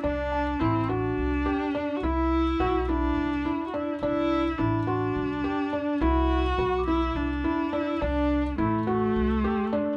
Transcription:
<<
  \new Staff \with { instrumentName = "Celesta" } { \time 7/8 \key d \mixolydian \tempo 4 = 105 r8 a''4~ a''16 r4. r16 | r2. r8 | r4. c'''4~ c'''16 r8. | r4 b''16 d'''16 e'''4~ e'''16 r8. |
r2. r8 | }
  \new Staff \with { instrumentName = "Felt piano" } { \time 7/8 \key d \mixolydian d'4 e'8 fis'4 g'8 d'8 | e'4 fis'8 e'4 e'8 d'8 | d'4 e'8 fis'4 g'8 d'8 | e'4 fis'8 e'4 e'8 d'8 |
d'4 e'8 fis'4 g'8 d'8 | }
  \new Staff \with { instrumentName = "Viola" } { \time 7/8 \key d \mixolydian d'4 c'8 d'4.~ d'16. fis'32 | e'4. d'4~ d'16. fis'32 e'8 | e'4 d'2~ d'8 | fis'4. e'8 d'4 e'8 |
d'4 a2~ a8 | }
  \new Staff \with { instrumentName = "Upright bass" } { \clef bass \time 7/8 \key d \mixolydian c,4 a,,4 c,8 r4 | c,4 b,,4 c,8 r4 | c,4 a,,4 c,8 r4 | c,4 b,,4 c,8 r4 |
c,4 a,,4 c,8 r4 | }
>>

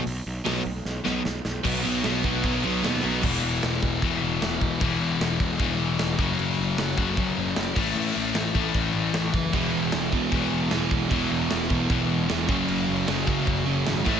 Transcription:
<<
  \new Staff \with { instrumentName = "Overdriven electric guitar" } { \clef bass \time 4/4 \key b \mixolydian \tempo 4 = 152 r4 <b, fis b>8 r4 <b, fis b>8 r4 | <b, fis b>8 <b, fis b>8 <b, fis b>8 <b, fis b>8 <b, fis b>8 <b, fis b>8 <b, fis b>8 <b, fis b>8 | <e, b, e>2 <e, b, e>2 | <e, b, e>2 <e, b, e>4. <fis, cis fis>8~ |
<fis, cis fis>4. <fis, cis fis>2 <a, e a>8~ | <a, e a>4. <a, e a>2 r8 | <e, b, e>2 <e, b, e>2 | <e, b, e>2 <e, b, e>4. <fis, cis fis>8~ |
<fis, cis fis>4. <fis, cis fis>2 <a, e a>8 | }
  \new Staff \with { instrumentName = "Overdriven electric guitar" } { \clef bass \time 4/4 \key b \mixolydian r4 <b, fis b>8 r4 <b, fis b>8 r4 | <b, fis b>8 <b, fis b>8 <b, fis b>8 <b, fis b>8 <b, fis b>8 <b, fis b>8 <b, fis b>8 <b, fis b>8 | r1 | r1 |
r1 | r1 | <e, b, e>4. <e, b, e>4. <e, b, e>4 | <e, b, e>4. <e, b, e>4. <e, b, e>8 <fis, cis fis>8~ |
<fis, cis fis>4 <fis, cis fis>4. <fis, cis fis>4 <a, e a>8 | }
  \new Staff \with { instrumentName = "Distorted electric guitar" } { \clef bass \time 4/4 \key b \mixolydian r1 | <b, fis b>2 <b, fis b>2 | <e, b, e>1 | <e, b, e>2.~ <e, b, e>8 <fis, cis fis>8~ |
<fis, cis fis>2.~ <fis, cis fis>8 <a, e a>8~ | <a, e a>2.~ <a, e a>8 r8 | <e, b, e>1 | <e, b, e>2.~ <e, b, e>8 <fis, cis fis>8~ |
<fis, cis fis>2.~ <fis, cis fis>8 <a, e a>8 | }
  \new Staff \with { instrumentName = "Picked electric bass" } { \clef bass \time 4/4 \key b \mixolydian b,,8 b,,8 b,,8 b,,8 b,,8 b,,8 b,,8 b,,8 | b,,8 b,,8 b,,8 b,,8 b,,8 b,,8 dis,8 b,,8 | e,,8 e,,8 e,,8 e,,8 e,,8 e,,8 e,,8 e,,8 | e,,8 e,,8 e,,8 e,,8 e,,8 e,,8 e,,8 fis,,8 |
fis,,8 fis,,8 fis,,8 fis,,8 fis,,8 fis,,8 fis,,8 a,,8 | a,,8 a,,8 a,,8 a,,8 a,,8 a,,8 a,,8 fis,,8 | e,,8 e,,8 e,,8 e,,8 e,,8 e,,8 e,,8 e,,8 | e,,8 e,,8 e,,8 e,,8 e,,8 e,,8 e,,8 fis,,8 |
fis,,8 fis,,8 fis,,8 fis,,8 fis,,8 fis,,8 gis,,8 a,,8 | }
  \new DrumStaff \with { instrumentName = "Drums" } \drummode { \time 4/4 hho4 <hho sn>4 sn8 sn8 sn8 sn8 | <cymc bd>8 cymc8 <cymc sn>8 <cymc bd>8 <cymc bd>8 cymc8 <cymc sn>8 cymc8 | <cymc bd>4 <cymc sn>8 bd8 <cymc bd>4 <cymc sn>8 bd8 | <cymc bd>4 <cymc sn>8 bd8 <cymc bd>4 <cymc sn>8 bd8 |
cymc4 <cymc sn>8 bd8 <cymc bd>4 <cymc sn>8 <cymc bd>8 | cymc4 <cymc sn>8 bd8 <cymc bd>4 <cymc sn>8 bd8 | <cymc bd>4 <cymc sn>8 bd8 <cymc bd>4 <cymc sn>8 bd8 | <cymc bd>4 <cymc sn>8 bd8 <cymc bd>4 <cymc sn>8 bd8 |
cymc4 <cymc sn>8 bd8 <cymc bd>4 <cymc sn>8 bd8 | }
>>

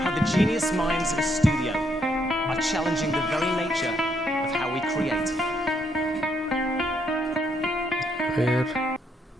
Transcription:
\new Staff \with { instrumentName = "Clean electric guitar" } { \time 4/4 \key c \phrygian \tempo 4 = 107 f'8 ees'8 ees'8 f'8 ees'8 ees'8 ees'8 c'8 | fes'8 ees'8 ees'8 fes'8 fes'8 fes'8 fes'8 des'8 | f'8 ees'8 ees'8 f'8 ees'8 ees'8 ees'8 c'8 | f'8 ees'8 ees'8 f'8 f'8 ees'8 ees'8 c'8 | }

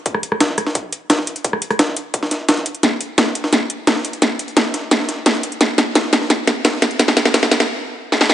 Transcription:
\new DrumStaff \with { instrumentName = "Drums" } \drummode { \time 4/4 \tempo 4 = 173 <hh bd>16 ss16 hh16 ss16 <hh bd sn>8 <hh ss>16 sn16 <hh bd>8 hh8 <hh bd sn>16 sn16 hh16 hh16 | <hh bd>16 ss16 hh16 <hh ss>16 <hh bd sn>8 hh8 <hh bd>16 sn16 <hh sn>8 <hh bd sn>16 hh16 hh16 hh16 | <hh bd sn>8 hh8 <hh bd sn>8 hh16 sn16 <hh bd sn>8 hh8 <hh bd sn>16 sn16 hh16 hh16 | <hh bd sn>8 hh16 hh16 <hh bd sn>8 <hh sn>8 <hh bd sn>16 sn16 <hh sn>8 <hh bd sn>16 hh16 hh16 hh16 |
<hh bd sn>8 <hh sn>8 <hh bd sn>8 <hh sn>16 sn16 <hh bd sn>8 <hh sn>8 <hh bd sn>16 sn16 <hh sn>16 hh16 | <hh bd sn>16 sn16 <hh sn>16 <hh sn>16 <hh bd sn>16 sn16 <hh sn>16 <hh sn>16 r4 r16 sn16 sn16 sn16 | }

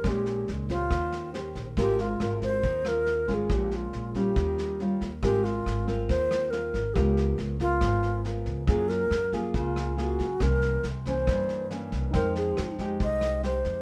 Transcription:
<<
  \new Staff \with { instrumentName = "Tine electric piano" } { \time 4/4 \key aes \major \tempo 4 = 139 r1 | r1 | r1 | r1 |
r1 | r1 | r1 | <ees' c'' g''>1 | }
  \new Staff \with { instrumentName = "Alto flute" } { \time 4/4 \key aes \major g'4 r8 f'4. r4 | g'8 f'4 c''4 bes'4 aes'8 | g'8 f'4 g'4. r4 | g'8 f'4 r8 c''4 bes'4 |
g'4 r8 f'4. r4 | aes'8 bes'4 r8 f'4 ges'4 | bes'4 r8 c''4. r4 | bes'8 aes'4 r8 ees''4 c''4 | }
  \new Staff \with { instrumentName = "Nylon-string guitar" } { \time 4/4 \key aes \major << { <aes des' ees'>4. <des' g' c''>4. <des' g' c''>8 r8 | <c' f' bes'>8 r8 <c' f' bes'>4. <c' f' bes'>4 <aes des' f'>8~ | <aes des' f'>4. <g des' f'>4. <g des' f'>8 r8 | <c' f' bes'>4. <c' f' bes'>4. <c' f' bes'>8 r8 |
<ces' f' bes'>4. <ces' f' bes'>4. <ces' f' bes'>4 | <bes f' aes'>4 r8 <bes f' aes'>4. <bes f' aes'>8 r8 | <e bes des'>4 r8 <e bes des'>4. <e bes des'>4 | <aes ees'>4. <aes ees' g'>4. <aes ees' g'>4 | } \\ { bes,2 ees2 | aes2 ees2 | bes,2 ees2 | aes2 ees2 |
des2 aes,2 | ges2 des2 | c2 g,2 | f2 c2 | } >> }
  \new Staff \with { instrumentName = "Upright bass" } { \clef bass \time 4/4 \key aes \major bes,,4 des,4 ees,4. bes,,8 | aes,,4 aes,,4 ees,4. aes,,8 | bes,,4 bes,,4 ees,4. ees,8 | aes,,4 aes,,4 ees,4. aes,,8 |
des,4 des,4 aes,,4. des,8 | ges,4 ges,4 des,4. ges,8 | c,4 c,4 g,4. c,8 | f,4 f,4 c,4. f,8 | }
  \new DrumStaff \with { instrumentName = "Drums" } \drummode { \time 4/4 <bd ss sn>8 sn8 sn8 <bd sn>8 <bd ss sn>8 sn8 sn8 <bd sn>8 | <bd ss sn>8 sn8 <ss sn>8 <bd sn>8 <bd sn>8 <ss sn>8 sn8 <bd sn>8 | <bd ss sn>8 sn8 sn8 <bd sn>8 <bd ss sn>8 sn8 sn8 <bd sn>8 | <bd ss sn>8 sn8 <ss sn>8 <bd sn>8 <bd sn>8 <ss sn>8 sn8 <bd sn>8 |
<bd ss sn>8 sn8 sn8 <bd sn>8 <bd ss sn>8 sn8 sn8 <bd sn>8 | <bd ss sn>8 sn8 <ss sn>8 <bd sn>8 <bd sn>8 <ss sn>8 sn8 <bd sn>8 | <bd ss sn>8 sn8 sn8 <bd sn>8 <bd ss sn>8 sn8 sn8 <bd sn>8 | <bd ss sn>8 sn8 <ss sn>8 <bd sn>8 <bd sn>8 <ss sn>8 sn8 <bd sn>8 | }
>>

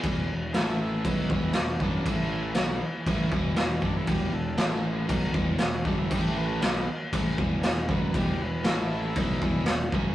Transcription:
<<
  \new Staff \with { instrumentName = "Transistor combo organ" } { \time 4/4 \key a \major \tempo 4 = 118 r4 <gis' a'>8 a'8 e'8 e'8 d'8 d'8 | a4 r2 r8 <cis' d'>16 e'16 | g'8 a'4 r2 <cis' d'>16 e'16 | g'8 b'4 r2 b'8 |
g'8 b'8 a'4 r2 | }
  \new Staff \with { instrumentName = "Transistor combo organ" } { \time 4/4 \key a \major r4 e'8 e'8 b8 b8 b8 b8 | e2. r4 | r1 | r1 |
r4 e'2 r4 | }
  \new Staff \with { instrumentName = "Overdriven electric guitar" } { \clef bass \time 4/4 \key a \major <e, b, e>8 <e, b,>8 <a, e a>4 <b, fis b>8 <e, b, e>8 <e, b,>8 <fis, cis fis>8 | <a, e a>4 <b, fis b>8 r8 <a, e a>8 <e, b, e>4 <fis, cis fis>8 | <e, b, e>8 <e, b,>8 <a, e a>4 <b, fis b>8 <e, b, e>8 <e, b,>8 <fis, cis fis>8 | <a, e a>4 <b, fis b>8 r8 <a, e a>8 <e, b, e>4 <fis, cis fis>8 |
<e, b, e>8 <e, b,>8 <a, e a>4 <b, fis b>8 <e, b, e>8 <e, b,>8 <fis, cis fis>8 | }
  \new Staff \with { instrumentName = "Picked electric bass" } { \clef bass \time 4/4 \key a \major e,,8 e,,8 a,,4 b,,8 e,,8 e,,8 fis,,8 | a,,4 b,,8 r8 a,,8 e,,4 fis,,8 | e,,8 e,,8 a,,4 b,,8 e,,8 e,,8 fis,,8 | a,,4 b,,8 r8 a,,8 e,,4 fis,,8 |
e,,8 e,,8 a,,4 b,,8 e,,8 e,,8 fis,,8 | }
  \new DrumStaff \with { instrumentName = "Drums" } \drummode { \time 4/4 <cymc bd>4 <cymc sn>4 <cymc bd>8 bd8 <cymc sn>8 bd8 | <cymc bd>4 <cymc sn>4 <cymc bd>8 bd8 <cymc sn>8 bd8 | <cymc bd>4 <cymc sn>4 <cymc bd>8 bd8 <cymc sn>8 bd8 | <cymc bd>4 <cymc sn>4 <cymc bd>8 bd8 <cymc sn>8 bd8 |
<cymc bd>4 <cymc sn>4 <cymc bd>8 bd8 <cymc sn>8 bd8 | }
>>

